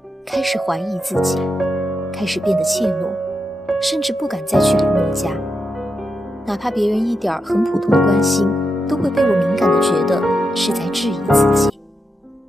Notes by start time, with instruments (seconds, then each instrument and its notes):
0.33 grand piano C#5
1.14 grand piano F#2 C#3 C#4 F#4 A#4
1.60 grand piano C#5
2.43 grand piano D#5
2.84 grand piano C#5
3.69 grand piano C#5
4.53 grand piano C#2 G#2 C#4 F4 G#4 D#5
4.95 grand piano C#5
7.49 grand piano F4
7.89 grand piano F#2 C#3 C#4 F#4 A#4, ambient pad F#3 A#3 C#4 A#4
9.17 grand piano C#5
9.61 grand piano C#4 F#4 G#4
10.23 grand piano A#4
11.28 grand piano C#2 G#2 C#4 G#4 F5, ambient pad C#3 G#3 G#4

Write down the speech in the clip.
开始怀疑自己，开始变得怯懦，甚至不敢再去李默家。哪怕别人一点很普通的关心，都会被我敏感的觉得是在质疑自己。